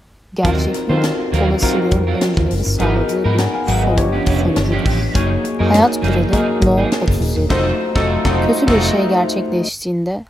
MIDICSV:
0, 0, Header, 1, 7, 480
1, 0, Start_track
1, 0, Tempo, 588235
1, 365, Time_signature, 4, 2, 24, 8
1, 7907, End_track
2, 0, Start_track
2, 0, Title_t, "Horn section"
2, 0, Program_c, 0, 61
2, 6116, Note_on_c, 0, 60, 83
2, 6117, Note_on_c, 0, 69, 85
2, 6117, Note_on_c, 0, 75, 90
2, 6243, Note_off_c, 0, 60, 0
2, 6244, Note_off_c, 0, 69, 0
2, 6244, Note_off_c, 0, 75, 0
2, 6487, Note_on_c, 0, 60, 85
2, 6487, Note_on_c, 0, 75, 89
2, 6488, Note_on_c, 0, 69, 92
2, 6609, Note_off_c, 0, 60, 0
2, 6609, Note_off_c, 0, 75, 0
2, 6610, Note_off_c, 0, 69, 0
2, 6731, Note_on_c, 0, 60, 82
2, 6734, Note_on_c, 0, 69, 83
2, 6735, Note_on_c, 0, 75, 80
2, 6852, Note_off_c, 0, 60, 0
2, 6854, Note_off_c, 0, 69, 0
2, 6854, Note_off_c, 0, 75, 0
2, 7075, Note_on_c, 0, 75, 90
2, 7078, Note_on_c, 0, 69, 100
2, 7080, Note_on_c, 0, 60, 92
2, 7203, Note_off_c, 0, 75, 0
2, 7205, Note_off_c, 0, 69, 0
2, 7206, Note_off_c, 0, 60, 0
2, 7907, End_track
3, 0, Start_track
3, 0, Title_t, "Tine electric piano"
3, 0, Program_c, 1, 4
3, 368, Note_on_c, 1, 60, 86
3, 369, Note_on_c, 1, 63, 77
3, 373, Note_on_c, 1, 65, 78
3, 374, Note_on_c, 1, 66, 74
3, 374, Note_on_c, 1, 70, 91
3, 529, Control_c, 1, 64, 127
3, 631, Note_off_c, 1, 60, 0
3, 631, Note_off_c, 1, 63, 0
3, 633, Note_off_c, 1, 65, 0
3, 634, Note_off_c, 1, 66, 0
3, 634, Note_off_c, 1, 70, 0
3, 732, Note_on_c, 1, 60, 76
3, 735, Note_on_c, 1, 63, 71
3, 737, Note_on_c, 1, 65, 73
3, 740, Note_on_c, 1, 66, 72
3, 744, Note_on_c, 1, 69, 64
3, 788, Note_off_c, 1, 69, 0
3, 795, Note_on_c, 1, 70, 79
3, 1168, Note_off_c, 1, 60, 0
3, 1169, Note_off_c, 1, 63, 0
3, 1170, Note_off_c, 1, 65, 0
3, 1172, Note_off_c, 1, 66, 0
3, 1199, Note_off_c, 1, 70, 0
3, 1326, Note_on_c, 1, 60, 80
3, 1327, Note_on_c, 1, 63, 73
3, 1333, Note_on_c, 1, 65, 75
3, 1335, Note_on_c, 1, 66, 82
3, 1336, Note_on_c, 1, 70, 89
3, 2027, Note_off_c, 1, 60, 0
3, 2028, Note_off_c, 1, 63, 0
3, 2031, Note_off_c, 1, 65, 0
3, 2032, Note_off_c, 1, 66, 0
3, 2033, Note_off_c, 1, 70, 0
3, 2284, Note_on_c, 1, 59, 83
3, 2285, Note_on_c, 1, 63, 73
3, 2287, Note_on_c, 1, 66, 80
3, 2290, Note_on_c, 1, 68, 82
3, 2294, Note_on_c, 1, 70, 90
3, 2295, Control_c, 1, 64, 0
3, 2459, Control_c, 1, 64, 127
3, 2530, Note_off_c, 1, 70, 0
3, 2549, Note_off_c, 1, 59, 0
3, 2549, Note_off_c, 1, 63, 0
3, 2550, Note_off_c, 1, 66, 0
3, 2552, Note_off_c, 1, 68, 0
3, 2658, Note_on_c, 1, 83, 60
3, 2665, Note_on_c, 1, 80, 46
3, 2762, Note_off_c, 1, 83, 0
3, 2763, Note_on_c, 1, 82, 64
3, 2765, Note_off_c, 1, 80, 0
3, 2766, Note_on_c, 1, 78, 49
3, 2887, Note_off_c, 1, 82, 0
3, 2889, Note_off_c, 1, 78, 0
3, 2892, Note_on_c, 1, 80, 68
3, 2896, Note_on_c, 1, 77, 59
3, 2998, Note_off_c, 1, 80, 0
3, 3000, Note_off_c, 1, 77, 0
3, 3001, Note_on_c, 1, 78, 60
3, 3009, Note_on_c, 1, 75, 58
3, 3124, Note_off_c, 1, 75, 0
3, 3126, Note_off_c, 1, 78, 0
3, 3134, Note_on_c, 1, 75, 61
3, 3140, Note_on_c, 1, 71, 55
3, 3236, Note_on_c, 1, 59, 83
3, 3238, Note_on_c, 1, 62, 81
3, 3239, Note_on_c, 1, 65, 79
3, 3244, Note_on_c, 1, 67, 87
3, 3246, Note_on_c, 1, 73, 97
3, 3257, Control_c, 1, 64, 0
3, 3362, Note_off_c, 1, 75, 0
3, 3365, Note_off_c, 1, 71, 0
3, 3377, Control_c, 1, 64, 127
3, 4012, Note_off_c, 1, 59, 0
3, 4013, Note_off_c, 1, 62, 0
3, 4014, Note_off_c, 1, 65, 0
3, 4016, Note_off_c, 1, 67, 0
3, 4017, Note_off_c, 1, 73, 0
3, 4199, Note_on_c, 1, 58, 83
3, 4204, Note_on_c, 1, 66, 76
3, 4205, Note_on_c, 1, 63, 81
3, 4207, Note_on_c, 1, 68, 79
3, 4211, Note_on_c, 1, 73, 96
3, 4214, Control_c, 1, 64, 0
3, 4341, Control_c, 1, 64, 127
3, 4466, Note_off_c, 1, 58, 0
3, 4469, Note_off_c, 1, 63, 0
3, 4469, Note_off_c, 1, 66, 0
3, 4470, Note_off_c, 1, 68, 0
3, 4472, Note_off_c, 1, 73, 0
3, 4568, Note_on_c, 1, 58, 71
3, 4570, Note_on_c, 1, 63, 76
3, 4575, Note_on_c, 1, 66, 72
3, 4577, Note_on_c, 1, 68, 69
3, 4579, Note_on_c, 1, 70, 85
3, 5005, Note_off_c, 1, 58, 0
3, 5006, Note_off_c, 1, 63, 0
3, 5009, Note_off_c, 1, 66, 0
3, 5010, Note_off_c, 1, 68, 0
3, 5011, Note_off_c, 1, 70, 0
3, 5159, Note_on_c, 1, 58, 84
3, 5160, Note_on_c, 1, 63, 81
3, 5161, Note_on_c, 1, 66, 82
3, 5163, Note_on_c, 1, 68, 78
3, 5167, Note_on_c, 1, 70, 85
3, 5863, Note_off_c, 1, 58, 0
3, 5864, Note_off_c, 1, 63, 0
3, 5864, Note_off_c, 1, 66, 0
3, 5865, Note_off_c, 1, 68, 0
3, 5867, Note_off_c, 1, 70, 0
3, 6118, Note_on_c, 1, 57, 96
3, 6119, Note_on_c, 1, 63, 105
3, 6123, Note_on_c, 1, 65, 102
3, 6126, Note_on_c, 1, 66, 102
3, 6130, Note_on_c, 1, 72, 100
3, 6135, Control_c, 1, 64, 0
3, 6260, Control_c, 1, 64, 127
3, 6287, Note_off_c, 1, 57, 0
3, 6288, Note_off_c, 1, 63, 0
3, 6290, Note_off_c, 1, 65, 0
3, 6291, Note_off_c, 1, 66, 0
3, 6294, Note_off_c, 1, 72, 0
3, 6491, Note_on_c, 1, 57, 96
3, 6495, Note_on_c, 1, 63, 94
3, 6497, Note_on_c, 1, 65, 97
3, 6500, Note_on_c, 1, 66, 92
3, 6500, Note_on_c, 1, 69, 90
3, 6652, Note_off_c, 1, 57, 0
3, 6654, Note_off_c, 1, 63, 0
3, 6655, Note_off_c, 1, 65, 0
3, 6657, Note_off_c, 1, 66, 0
3, 6657, Note_off_c, 1, 69, 0
3, 6728, Note_on_c, 1, 57, 92
3, 6733, Note_on_c, 1, 63, 90
3, 6736, Note_on_c, 1, 65, 93
3, 6737, Note_on_c, 1, 66, 89
3, 6793, Note_on_c, 1, 75, 97
3, 6890, Note_off_c, 1, 57, 0
3, 6893, Note_off_c, 1, 63, 0
3, 6895, Note_off_c, 1, 65, 0
3, 6895, Note_off_c, 1, 66, 0
3, 6928, Note_off_c, 1, 75, 0
3, 7078, Note_on_c, 1, 57, 105
3, 7080, Note_on_c, 1, 63, 92
3, 7081, Note_on_c, 1, 65, 103
3, 7087, Note_on_c, 1, 66, 97
3, 7140, Note_on_c, 1, 75, 88
3, 7247, Note_off_c, 1, 57, 0
3, 7248, Note_off_c, 1, 63, 0
3, 7249, Note_off_c, 1, 65, 0
3, 7252, Note_off_c, 1, 66, 0
3, 7282, Note_off_c, 1, 75, 0
3, 7907, End_track
4, 0, Start_track
4, 0, Title_t, "Clean electric guitar"
4, 0, Program_c, 2, 27
4, 353, Note_on_c, 2, 54, 78
4, 357, Note_on_c, 2, 60, 75
4, 362, Note_on_c, 2, 65, 88
4, 366, Note_on_c, 2, 70, 77
4, 480, Note_off_c, 2, 70, 0
4, 487, Note_off_c, 2, 54, 0
4, 487, Note_off_c, 2, 65, 0
4, 489, Note_off_c, 2, 60, 0
4, 730, Note_on_c, 2, 72, 63
4, 735, Note_on_c, 2, 65, 58
4, 739, Note_on_c, 2, 60, 49
4, 742, Note_on_c, 2, 54, 53
4, 817, Note_off_c, 2, 72, 0
4, 820, Note_off_c, 2, 65, 0
4, 822, Note_off_c, 2, 60, 0
4, 824, Note_off_c, 2, 54, 0
4, 1078, Note_on_c, 2, 54, 70
4, 1086, Note_on_c, 2, 60, 86
4, 1091, Note_on_c, 2, 65, 83
4, 1097, Note_on_c, 2, 70, 90
4, 1195, Note_off_c, 2, 70, 0
4, 1204, Note_off_c, 2, 65, 0
4, 1206, Note_off_c, 2, 60, 0
4, 1209, Note_off_c, 2, 54, 0
4, 1314, Note_on_c, 2, 54, 82
4, 1321, Note_on_c, 2, 60, 82
4, 1323, Note_on_c, 2, 65, 78
4, 1331, Note_on_c, 2, 70, 90
4, 1438, Note_off_c, 2, 70, 0
4, 1445, Note_off_c, 2, 65, 0
4, 1448, Note_off_c, 2, 54, 0
4, 1451, Note_off_c, 2, 60, 0
4, 1689, Note_on_c, 2, 70, 58
4, 1695, Note_on_c, 2, 65, 57
4, 1698, Note_on_c, 2, 60, 54
4, 1703, Note_on_c, 2, 54, 46
4, 1777, Note_off_c, 2, 70, 0
4, 1780, Note_off_c, 2, 65, 0
4, 1781, Note_off_c, 2, 60, 0
4, 1784, Note_off_c, 2, 54, 0
4, 2275, Note_on_c, 2, 54, 67
4, 2280, Note_on_c, 2, 59, 75
4, 2285, Note_on_c, 2, 63, 74
4, 2289, Note_on_c, 2, 71, 75
4, 2406, Note_off_c, 2, 63, 0
4, 2407, Note_off_c, 2, 71, 0
4, 2408, Note_off_c, 2, 54, 0
4, 2410, Note_off_c, 2, 59, 0
4, 2648, Note_on_c, 2, 70, 67
4, 2655, Note_on_c, 2, 63, 59
4, 2658, Note_on_c, 2, 59, 51
4, 2662, Note_on_c, 2, 54, 45
4, 2737, Note_off_c, 2, 70, 0
4, 2740, Note_off_c, 2, 63, 0
4, 2742, Note_off_c, 2, 59, 0
4, 2744, Note_off_c, 2, 54, 0
4, 2997, Note_on_c, 2, 54, 76
4, 3003, Note_on_c, 2, 59, 72
4, 3008, Note_on_c, 2, 63, 78
4, 3010, Note_on_c, 2, 70, 78
4, 3117, Note_off_c, 2, 70, 0
4, 3125, Note_off_c, 2, 63, 0
4, 3129, Note_off_c, 2, 54, 0
4, 3130, Note_off_c, 2, 59, 0
4, 3367, Note_on_c, 2, 67, 48
4, 3370, Note_on_c, 2, 61, 49
4, 3375, Note_on_c, 2, 59, 42
4, 3382, Note_on_c, 2, 53, 42
4, 3456, Note_off_c, 2, 67, 0
4, 3457, Note_off_c, 2, 61, 0
4, 3460, Note_off_c, 2, 59, 0
4, 3461, Note_off_c, 2, 53, 0
4, 3471, Note_on_c, 2, 53, 85
4, 3476, Note_on_c, 2, 59, 77
4, 3483, Note_on_c, 2, 61, 85
4, 3488, Note_on_c, 2, 67, 93
4, 3595, Note_off_c, 2, 67, 0
4, 3602, Note_off_c, 2, 61, 0
4, 3606, Note_off_c, 2, 53, 0
4, 3606, Note_off_c, 2, 59, 0
4, 3850, Note_on_c, 2, 67, 99
4, 3856, Note_on_c, 2, 61, 75
4, 3859, Note_on_c, 2, 59, 70
4, 3866, Note_on_c, 2, 53, 72
4, 3946, Note_off_c, 2, 53, 0
4, 3955, Note_off_c, 2, 59, 0
4, 3956, Note_on_c, 2, 53, 61
4, 3959, Note_off_c, 2, 61, 0
4, 3961, Note_off_c, 2, 67, 0
4, 3965, Note_on_c, 2, 59, 59
4, 3969, Note_on_c, 2, 61, 67
4, 3973, Note_on_c, 2, 67, 70
4, 4060, Note_off_c, 2, 53, 0
4, 4065, Note_off_c, 2, 59, 0
4, 4067, Note_off_c, 2, 61, 0
4, 4069, Note_off_c, 2, 67, 0
4, 4191, Note_on_c, 2, 54, 81
4, 4199, Note_on_c, 2, 58, 72
4, 4202, Note_on_c, 2, 63, 74
4, 4209, Note_on_c, 2, 68, 79
4, 4314, Note_off_c, 2, 68, 0
4, 4319, Note_off_c, 2, 63, 0
4, 4323, Note_off_c, 2, 58, 0
4, 4326, Note_off_c, 2, 54, 0
4, 4563, Note_on_c, 2, 70, 61
4, 4569, Note_on_c, 2, 63, 59
4, 4574, Note_on_c, 2, 58, 53
4, 4577, Note_on_c, 2, 54, 51
4, 4654, Note_off_c, 2, 70, 0
4, 4657, Note_off_c, 2, 63, 0
4, 4659, Note_off_c, 2, 58, 0
4, 4661, Note_off_c, 2, 54, 0
4, 4911, Note_on_c, 2, 54, 77
4, 4917, Note_on_c, 2, 58, 84
4, 4922, Note_on_c, 2, 63, 97
4, 4925, Note_on_c, 2, 68, 90
4, 5035, Note_off_c, 2, 68, 0
4, 5042, Note_off_c, 2, 63, 0
4, 5044, Note_off_c, 2, 58, 0
4, 5046, Note_off_c, 2, 54, 0
4, 5159, Note_on_c, 2, 54, 67
4, 5164, Note_on_c, 2, 58, 77
4, 5167, Note_on_c, 2, 63, 70
4, 5171, Note_on_c, 2, 68, 73
4, 5280, Note_off_c, 2, 68, 0
4, 5284, Note_off_c, 2, 63, 0
4, 5289, Note_off_c, 2, 54, 0
4, 5292, Note_off_c, 2, 58, 0
4, 5528, Note_on_c, 2, 68, 67
4, 5532, Note_on_c, 2, 63, 58
4, 5538, Note_on_c, 2, 58, 61
4, 5543, Note_on_c, 2, 54, 49
4, 5616, Note_off_c, 2, 68, 0
4, 5618, Note_off_c, 2, 63, 0
4, 5621, Note_off_c, 2, 58, 0
4, 5623, Note_off_c, 2, 54, 0
4, 6119, Note_on_c, 2, 54, 94
4, 6123, Note_on_c, 2, 60, 88
4, 6127, Note_on_c, 2, 63, 96
4, 6132, Note_on_c, 2, 72, 90
4, 6288, Note_off_c, 2, 54, 0
4, 6290, Note_off_c, 2, 60, 0
4, 6292, Note_off_c, 2, 63, 0
4, 6295, Note_off_c, 2, 72, 0
4, 6489, Note_on_c, 2, 69, 99
4, 6493, Note_on_c, 2, 63, 96
4, 6498, Note_on_c, 2, 60, 96
4, 6504, Note_on_c, 2, 54, 93
4, 6651, Note_off_c, 2, 69, 0
4, 6653, Note_off_c, 2, 63, 0
4, 6656, Note_off_c, 2, 60, 0
4, 6659, Note_off_c, 2, 54, 0
4, 6731, Note_on_c, 2, 54, 91
4, 6736, Note_on_c, 2, 60, 93
4, 6741, Note_on_c, 2, 63, 92
4, 6743, Note_on_c, 2, 69, 91
4, 6892, Note_off_c, 2, 54, 0
4, 6895, Note_off_c, 2, 60, 0
4, 6898, Note_off_c, 2, 63, 0
4, 6899, Note_off_c, 2, 69, 0
4, 7075, Note_on_c, 2, 69, 81
4, 7081, Note_on_c, 2, 63, 85
4, 7085, Note_on_c, 2, 60, 88
4, 7092, Note_on_c, 2, 54, 83
4, 7245, Note_off_c, 2, 69, 0
4, 7249, Note_off_c, 2, 63, 0
4, 7251, Note_off_c, 2, 60, 0
4, 7255, Note_off_c, 2, 54, 0
4, 7907, End_track
5, 0, Start_track
5, 0, Title_t, "Fingered electric bass"
5, 0, Program_c, 3, 33
5, 365, Note_on_c, 3, 39, 99
5, 531, Note_off_c, 3, 39, 0
5, 731, Note_on_c, 3, 51, 81
5, 898, Note_off_c, 3, 51, 0
5, 1084, Note_on_c, 3, 39, 83
5, 1250, Note_off_c, 3, 39, 0
5, 1567, Note_on_c, 3, 41, 96
5, 1732, Note_off_c, 3, 41, 0
5, 1935, Note_on_c, 3, 39, 83
5, 2011, Note_off_c, 3, 39, 0
5, 2048, Note_on_c, 3, 30, 78
5, 2136, Note_off_c, 3, 30, 0
5, 2174, Note_on_c, 3, 31, 78
5, 2251, Note_off_c, 3, 31, 0
5, 2284, Note_on_c, 3, 32, 92
5, 2451, Note_off_c, 3, 32, 0
5, 2654, Note_on_c, 3, 44, 84
5, 2820, Note_off_c, 3, 44, 0
5, 3003, Note_on_c, 3, 32, 91
5, 3246, Note_off_c, 3, 32, 0
5, 3246, Note_on_c, 3, 31, 102
5, 3412, Note_off_c, 3, 31, 0
5, 3484, Note_on_c, 3, 29, 87
5, 3650, Note_off_c, 3, 29, 0
5, 3722, Note_on_c, 3, 31, 84
5, 3889, Note_off_c, 3, 31, 0
5, 3964, Note_on_c, 3, 33, 81
5, 4130, Note_off_c, 3, 33, 0
5, 4206, Note_on_c, 3, 30, 104
5, 4371, Note_off_c, 3, 30, 0
5, 4571, Note_on_c, 3, 42, 87
5, 4738, Note_off_c, 3, 42, 0
5, 4921, Note_on_c, 3, 30, 84
5, 5088, Note_off_c, 3, 30, 0
5, 5405, Note_on_c, 3, 32, 85
5, 5571, Note_off_c, 3, 32, 0
5, 5775, Note_on_c, 3, 30, 85
5, 5850, Note_off_c, 3, 30, 0
5, 5882, Note_on_c, 3, 27, 97
5, 5972, Note_off_c, 3, 27, 0
5, 6012, Note_on_c, 3, 28, 88
5, 6089, Note_off_c, 3, 28, 0
5, 6494, Note_on_c, 3, 29, 93
5, 6653, Note_off_c, 3, 29, 0
5, 6730, Note_on_c, 3, 29, 97
5, 6892, Note_off_c, 3, 29, 0
5, 7083, Note_on_c, 3, 29, 94
5, 7250, Note_off_c, 3, 29, 0
5, 7907, End_track
6, 0, Start_track
6, 0, Title_t, "Muted clean electric guitar strokes"
6, 490, Note_on_c, 9, 29, 35
6, 572, Note_off_c, 9, 29, 0
6, 600, Note_on_c, 9, 29, 40
6, 681, Note_off_c, 9, 29, 0
6, 841, Note_on_c, 9, 29, 41
6, 923, Note_off_c, 9, 29, 0
6, 972, Note_on_c, 9, 29, 40
6, 1054, Note_off_c, 9, 29, 0
6, 1205, Note_on_c, 9, 29, 53
6, 1287, Note_off_c, 9, 29, 0
6, 1448, Note_on_c, 9, 29, 30
6, 1529, Note_off_c, 9, 29, 0
6, 1560, Note_on_c, 9, 29, 37
6, 1642, Note_off_c, 9, 29, 0
6, 1801, Note_on_c, 9, 29, 32
6, 1883, Note_off_c, 9, 29, 0
6, 1933, Note_on_c, 9, 29, 50
6, 2015, Note_off_c, 9, 29, 0
6, 2165, Note_on_c, 9, 29, 41
6, 2247, Note_off_c, 9, 29, 0
6, 2410, Note_on_c, 9, 29, 44
6, 2492, Note_off_c, 9, 29, 0
6, 2514, Note_on_c, 9, 29, 47
6, 2596, Note_off_c, 9, 29, 0
6, 2758, Note_on_c, 9, 29, 45
6, 2839, Note_off_c, 9, 29, 0
6, 2884, Note_on_c, 9, 29, 42
6, 2966, Note_off_c, 9, 29, 0
6, 3127, Note_on_c, 9, 29, 41
6, 3209, Note_off_c, 9, 29, 0
6, 3234, Note_on_c, 9, 29, 40
6, 3315, Note_off_c, 9, 29, 0
6, 3605, Note_on_c, 9, 29, 40
6, 3686, Note_off_c, 9, 29, 0
6, 3717, Note_on_c, 9, 29, 37
6, 3799, Note_off_c, 9, 29, 0
6, 4090, Note_on_c, 9, 29, 47
6, 4172, Note_off_c, 9, 29, 0
6, 4324, Note_on_c, 9, 29, 45
6, 4405, Note_off_c, 9, 29, 0
6, 4434, Note_on_c, 9, 29, 44
6, 4516, Note_off_c, 9, 29, 0
6, 4673, Note_on_c, 9, 29, 40
6, 4755, Note_off_c, 9, 29, 0
6, 4802, Note_on_c, 9, 29, 50
6, 4883, Note_off_c, 9, 29, 0
6, 5045, Note_on_c, 9, 29, 50
6, 5126, Note_off_c, 9, 29, 0
6, 5290, Note_on_c, 9, 29, 38
6, 5371, Note_off_c, 9, 29, 0
6, 5398, Note_on_c, 9, 29, 46
6, 5479, Note_off_c, 9, 29, 0
6, 5766, Note_on_c, 9, 29, 39
6, 5847, Note_off_c, 9, 29, 0
6, 6008, Note_on_c, 9, 29, 52
6, 6089, Note_off_c, 9, 29, 0
6, 7907, End_track
7, 0, Start_track
7, 0, Title_t, "Drums"
7, 366, Note_on_c, 9, 36, 105
7, 366, Note_on_c, 9, 42, 72
7, 447, Note_off_c, 9, 36, 0
7, 448, Note_off_c, 9, 42, 0
7, 605, Note_on_c, 9, 42, 68
7, 609, Note_on_c, 9, 38, 33
7, 687, Note_off_c, 9, 42, 0
7, 691, Note_off_c, 9, 38, 0
7, 845, Note_on_c, 9, 42, 92
7, 847, Note_on_c, 9, 38, 111
7, 926, Note_off_c, 9, 42, 0
7, 929, Note_off_c, 9, 38, 0
7, 1089, Note_on_c, 9, 42, 76
7, 1170, Note_off_c, 9, 42, 0
7, 1328, Note_on_c, 9, 36, 77
7, 1329, Note_on_c, 9, 42, 91
7, 1409, Note_off_c, 9, 36, 0
7, 1410, Note_off_c, 9, 42, 0
7, 1560, Note_on_c, 9, 42, 59
7, 1565, Note_on_c, 9, 36, 89
7, 1642, Note_off_c, 9, 42, 0
7, 1647, Note_off_c, 9, 36, 0
7, 1804, Note_on_c, 9, 42, 90
7, 1808, Note_on_c, 9, 38, 101
7, 1885, Note_off_c, 9, 42, 0
7, 1890, Note_off_c, 9, 38, 0
7, 1935, Note_on_c, 9, 36, 84
7, 1936, Note_on_c, 9, 38, 35
7, 2017, Note_off_c, 9, 36, 0
7, 2017, Note_off_c, 9, 38, 0
7, 2045, Note_on_c, 9, 46, 66
7, 2127, Note_off_c, 9, 46, 0
7, 2282, Note_on_c, 9, 42, 82
7, 2364, Note_off_c, 9, 42, 0
7, 2521, Note_on_c, 9, 42, 65
7, 2602, Note_off_c, 9, 42, 0
7, 2761, Note_on_c, 9, 42, 99
7, 2763, Note_on_c, 9, 38, 90
7, 2842, Note_off_c, 9, 42, 0
7, 2845, Note_off_c, 9, 38, 0
7, 3002, Note_on_c, 9, 42, 77
7, 3084, Note_off_c, 9, 42, 0
7, 3242, Note_on_c, 9, 42, 90
7, 3245, Note_on_c, 9, 36, 85
7, 3324, Note_off_c, 9, 42, 0
7, 3327, Note_off_c, 9, 36, 0
7, 3477, Note_on_c, 9, 42, 60
7, 3484, Note_on_c, 9, 36, 86
7, 3559, Note_off_c, 9, 42, 0
7, 3565, Note_off_c, 9, 36, 0
7, 3721, Note_on_c, 9, 42, 85
7, 3725, Note_on_c, 9, 38, 110
7, 3802, Note_off_c, 9, 42, 0
7, 3807, Note_off_c, 9, 38, 0
7, 3963, Note_on_c, 9, 36, 85
7, 3965, Note_on_c, 9, 46, 63
7, 4045, Note_off_c, 9, 36, 0
7, 4047, Note_off_c, 9, 46, 0
7, 4204, Note_on_c, 9, 36, 108
7, 4204, Note_on_c, 9, 42, 84
7, 4285, Note_off_c, 9, 36, 0
7, 4285, Note_off_c, 9, 42, 0
7, 4445, Note_on_c, 9, 42, 66
7, 4526, Note_off_c, 9, 42, 0
7, 4684, Note_on_c, 9, 42, 97
7, 4687, Note_on_c, 9, 38, 96
7, 4766, Note_off_c, 9, 42, 0
7, 4769, Note_off_c, 9, 38, 0
7, 4929, Note_on_c, 9, 42, 72
7, 5010, Note_off_c, 9, 42, 0
7, 5166, Note_on_c, 9, 36, 88
7, 5167, Note_on_c, 9, 42, 100
7, 5248, Note_off_c, 9, 36, 0
7, 5249, Note_off_c, 9, 42, 0
7, 5398, Note_on_c, 9, 42, 62
7, 5403, Note_on_c, 9, 36, 91
7, 5479, Note_off_c, 9, 42, 0
7, 5485, Note_off_c, 9, 36, 0
7, 5644, Note_on_c, 9, 42, 86
7, 5648, Note_on_c, 9, 38, 101
7, 5726, Note_off_c, 9, 42, 0
7, 5730, Note_off_c, 9, 38, 0
7, 5775, Note_on_c, 9, 36, 84
7, 5776, Note_on_c, 9, 38, 33
7, 5856, Note_off_c, 9, 36, 0
7, 5858, Note_off_c, 9, 38, 0
7, 5888, Note_on_c, 9, 46, 70
7, 5970, Note_off_c, 9, 46, 0
7, 6122, Note_on_c, 9, 49, 82
7, 6123, Note_on_c, 9, 36, 98
7, 6127, Note_on_c, 9, 38, 110
7, 6204, Note_off_c, 9, 36, 0
7, 6204, Note_off_c, 9, 49, 0
7, 6209, Note_off_c, 9, 38, 0
7, 6492, Note_on_c, 9, 36, 94
7, 6497, Note_on_c, 9, 38, 99
7, 6574, Note_off_c, 9, 36, 0
7, 6578, Note_off_c, 9, 38, 0
7, 6732, Note_on_c, 9, 36, 105
7, 6737, Note_on_c, 9, 38, 109
7, 6814, Note_off_c, 9, 36, 0
7, 6819, Note_off_c, 9, 38, 0
7, 7082, Note_on_c, 9, 36, 100
7, 7083, Note_on_c, 9, 49, 77
7, 7088, Note_on_c, 9, 38, 97
7, 7164, Note_off_c, 9, 36, 0
7, 7164, Note_off_c, 9, 49, 0
7, 7169, Note_off_c, 9, 38, 0
7, 7907, End_track
0, 0, End_of_file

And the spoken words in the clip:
Gerçeklik olasılığın öncüleri sağladığı bir sonun sonucudur. Hayat kuralı No 37 Kötü bir şey gerçekleştiğinde